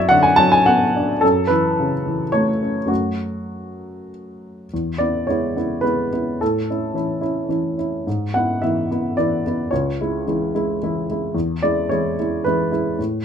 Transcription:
0.00 1.18 F#2 medium
0.00 0.28 F#3 soft
0.00 1.25 C#5 medium
0.00 1.25 D5 medium
0.00 0.11 E5 medium
0.09 0.56 D3 soft
0.09 0.24 F#5 medium
0.23 0.38 G#5 medium
0.36 0.83 F#3 soft
0.36 0.52 A5 medium
0.52 0.66 G#5 medium
0.66 1.11 B3 soft
0.66 1.21 F#5 medium
0.96 1.23 D4 soft
1.21 2.85 F#2 soft
1.21 1.49 A4 medium
1.47 1.94 E3 soft
1.47 2.31 B4 medium
1.79 2.22 C#3 soft
2.06 2.49 E3 soft
2.32 2.78 A3 soft
2.32 2.90 C#5 medium
2.62 2.88 C#4 soft
2.86 4.65 F#2 soft
2.86 4.66 F#3 soft
2.86 4.66 A3 soft
2.86 4.67 C#4 soft
2.86 4.09 F#4 medium
4.74 5.01 E2 soft
4.98 5.26 B3 soft
4.98 5.26 E4 soft
4.98 5.28 D5 medium
5.27 5.55 G#3 soft
5.27 5.55 B3 soft
5.27 5.55 E4 soft
5.27 5.84 C#5 medium
5.56 5.82 B3 soft
5.56 5.82 E4 soft
5.81 6.09 G#3 soft
5.81 6.09 B3 soft
5.81 6.09 E4 soft
5.81 6.39 B4 medium
6.13 6.38 B3 soft
6.13 6.38 E4 soft
6.41 6.68 A2 soft
6.41 8.07 A4 medium
6.70 6.93 C#4 soft
6.70 6.94 E4 soft
6.94 7.20 E3 soft
6.94 7.20 C#4 soft
6.94 7.20 E4 soft
7.21 7.47 C#4 soft
7.21 7.47 E4 soft
7.49 7.75 E3 soft
7.49 7.75 C#4 soft
7.49 7.76 E4 soft
7.78 8.03 C#4 soft
7.78 8.04 E4 soft
8.07 8.33 G#2 soft
8.34 8.60 B3 soft
8.34 8.60 E4 soft
8.34 8.62 F#5 medium
8.62 8.87 E3 soft
8.62 8.87 B3 soft
8.62 8.88 E4 soft
8.62 9.16 E5 medium
8.91 9.15 B3 soft
8.91 9.15 E4 soft
9.17 9.41 E3 soft
9.17 9.42 B3 soft
9.17 9.43 E4 soft
9.17 9.71 D5 medium
9.46 9.69 B3 soft
9.46 9.69 E4 soft
9.71 9.98 C#2 soft
9.71 11.34 C#5 medium
10.01 10.24 G#3 soft
10.01 10.24 E4 soft
10.27 10.51 E3 soft
10.27 10.51 G#3 soft
10.27 10.51 E4 soft
10.55 10.79 G#3 soft
10.55 10.78 E4 soft
10.83 11.06 E3 soft
10.83 11.06 G#3 soft
10.83 11.06 E4 soft
11.11 11.34 G#3 soft
11.11 11.34 E4 soft
11.35 11.61 E2 soft
11.62 11.88 G#3 soft
11.62 11.88 E4 soft
11.62 11.90 D5 medium
11.89 12.15 E3 soft
11.89 12.15 G#3 soft
11.89 12.16 E4 soft
11.89 12.44 C#5 medium
12.19 12.43 G#3 soft
12.19 12.42 E4 soft
12.44 12.69 E3 soft
12.44 12.70 G#3 soft
12.44 12.70 E4 soft
12.44 12.98 B4 medium
12.72 12.96 G#3 soft
12.72 12.96 E4 soft
12.99 13.24 A2 soft

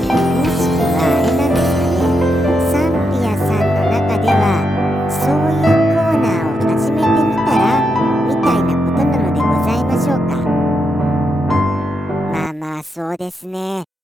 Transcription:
0.00 0.14 A1 soft
0.00 0.14 A2 medium
0.00 0.14 G3 soft
0.00 0.14 C4 soft
0.00 0.14 E4 soft
0.00 0.11 A5 medium
0.00 0.13 B5 medium
0.10 0.56 F1 medium
0.10 0.56 F2 medium
0.10 0.79 G5 medium
0.58 1.00 F3 soft
0.58 1.00 C4 soft
0.58 1.01 A4 soft
0.79 1.03 F5 medium
1.03 1.48 F3 soft
1.03 1.48 C4 soft
1.03 1.48 A4 soft
1.03 1.51 E5 medium
1.50 1.98 F1 medium
1.50 1.98 F2 medium
1.50 2.22 D5 medium
2.00 2.43 F3 soft
2.00 2.43 C4 soft
2.00 2.43 A4 medium
2.21 2.46 C5 medium
2.44 2.90 F3 soft
2.44 2.90 C4 soft
2.44 3.60 D5 medium
2.48 2.90 A4 soft
2.94 3.38 G1 medium
2.94 3.38 G2 medium
3.40 3.81 D3 soft
3.40 3.81 B3 soft
3.40 3.81 G4 soft
3.60 3.83 E5 medium
3.82 4.26 D3 soft
3.82 4.26 B3 soft
3.82 4.27 G4 soft
3.82 4.29 F5 medium
4.28 4.75 G1 medium
4.28 4.75 G2 medium
4.28 5.65 G5 medium
4.77 5.18 D3 medium
4.77 5.18 B3 soft
4.77 5.18 G4 medium
5.21 5.62 D3 medium
5.21 5.62 B3 medium
5.21 5.63 G4 medium
5.63 6.11 A1 medium
5.63 6.11 A2 medium
5.63 7.02 E5 medium
6.13 6.55 C3 soft
6.13 6.55 A3 soft
6.13 6.55 E4 soft
6.60 7.00 C3 soft
6.60 7.00 A3 soft
6.60 7.01 E4 soft
7.03 7.49 A1 medium
7.03 7.49 A2 medium
7.03 7.36 A5 medium
7.38 7.46 B5 medium
7.46 7.55 A5 medium
7.51 7.94 C3 soft
7.51 7.94 A3 soft
7.51 7.94 E4 medium
7.56 7.65 G5 medium
7.66 7.71 A5 medium
7.73 7.97 A5 medium
7.96 8.42 C3 soft
7.96 8.41 A3 soft
7.96 8.44 B5 medium
8.00 8.42 E4 medium
8.43 8.92 F1 medium
8.43 8.92 F2 medium
8.43 9.41 D6 medium
8.94 9.38 D3 soft
8.94 9.39 A3 soft
8.94 9.39 D4 soft
9.40 9.89 D3 soft
9.40 9.89 A3 soft
9.40 9.89 D4 soft
9.40 11.49 C6 medium
9.92 10.43 F1 medium
9.92 10.43 F2 medium
10.45 10.94 D3 soft
10.45 10.95 A3 soft
10.45 10.95 D4 soft
10.99 11.49 D3 soft
10.99 11.49 A3 soft
10.99 11.49 D4 soft
11.48 12.05 G1 medium
11.48 12.06 G2 medium
11.48 12.46 C6 medium
12.09 12.46 D3 soft
12.09 12.46 G3 soft
12.09 12.46 D4 soft

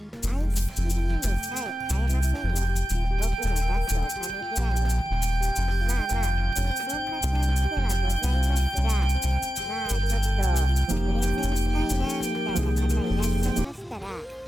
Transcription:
0.23 0.67 F1 medium
0.23 13.64 G5 medium
0.23 shaker soft
0.57 shaker medium
0.76 1.17 F1 medium
0.76 shaker soft
0.90 shaker soft
1.23 1.37 F1 loud
1.23 shaker medium
1.43 shaker soft
1.57 shaker soft
1.90 2.33 C2 loud
1.90 shaker medium
2.10 shaker soft
2.23 shaker soft
2.43 2.83 F1 medium
2.56 shaker medium
2.76 shaker soft
2.90 3.33 D#1 medium
2.90 shaker soft
3.23 shaker medium
3.43 3.83 D#1 medium
3.43 shaker soft
3.56 shaker soft
3.89 4.04 D#1 medium
3.89 shaker medium
4.10 shaker soft
4.23 shaker soft
4.56 5.00 A#1 loud
4.56 shaker medium
4.77 shaker soft
4.90 shaker soft
5.10 5.50 D#1 medium
5.23 shaker medium
5.43 shaker soft
5.56 6.00 F1 medium
5.56 shaker soft
5.89 shaker medium
6.09 6.50 F1 medium
6.09 shaker soft
6.23 shaker soft
6.56 6.70 F1 loud
6.56 shaker medium
6.76 shaker soft
6.90 shaker soft
7.23 7.66 C2 loud
7.23 shaker medium
7.43 shaker soft
7.56 shaker soft
7.76 8.16 F1 medium
7.90 shaker medium
8.10 shaker soft
8.23 8.66 C2 medium
8.23 shaker soft
8.43 shaker soft
8.57 shaker medium
8.77 9.17 C2 medium
8.77 shaker soft
8.90 shaker soft
9.10 shaker soft
9.23 9.37 C2 loud
9.23 shaker medium
9.43 shaker soft
9.56 shaker soft
9.89 10.45 G1 medium
9.89 shaker medium
10.10 shaker soft
10.23 shaker soft
10.43 10.83 C2 medium
10.43 shaker soft
10.56 shaker medium
10.76 shaker soft
10.88 11.33 F1 medium
10.88 12.52 F3 medium
10.88 12.53 A#3 medium
10.88 12.54 D#4 medium
10.88 shaker soft
10.92 12.55 G4 medium
11.23 shaker medium
11.43 11.83 F1 medium
11.43 shaker soft
11.56 shaker soft
11.90 12.04 F1 loud
11.90 shaker medium
12.10 shaker soft
12.23 shaker soft
12.54 13.00 C2 loud
12.54 13.52 F3 medium
12.54 13.53 A#3 medium
12.54 13.54 D#4 medium
12.54 13.54 G#4 medium
12.54 shaker medium
12.77 shaker soft
12.90 shaker soft
13.10 13.50 F1 medium
13.23 shaker medium
13.43 shaker soft
13.54 13.64 D#1 medium
13.54 13.64 F3 medium
13.54 13.64 A#3 medium
13.54 13.64 D#4 medium
13.54 13.64 G4 medium
13.54 shaker soft

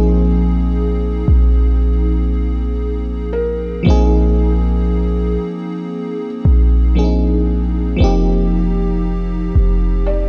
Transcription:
0.00 1.24 A#1 loud
0.00 3.80 F3 medium
0.00 3.81 A#3 medium
0.00 3.82 C4 medium
0.00 3.83 D#4 medium
0.00 3.83 G#4 medium
0.00 0.20 A#4 medium
0.00 0.20 C5 medium
1.28 3.82 A#1 loud
3.33 6.27 A#4 medium
3.83 5.37 A#1 loud
3.83 6.91 F3 medium
3.83 6.92 A#3 medium
3.83 6.92 C4 medium
3.88 6.93 D#4 medium
3.88 6.94 G#4 medium
6.45 7.96 A#1 loud
6.95 7.95 F3 medium
6.95 7.97 A#3 medium
6.95 7.99 C4 medium
6.95 7.05 D4 soft
6.95 8.01 G#4 medium
7.04 8.01 D#4 medium
7.96 10.29 F3 medium
7.96 10.29 A#3 medium
7.96 10.29 C4 medium
8.01 9.51 F1 loud
8.01 10.29 D#4 medium
8.01 10.29 G4 medium
9.55 10.29 F1 loud
10.06 10.29 D5 medium

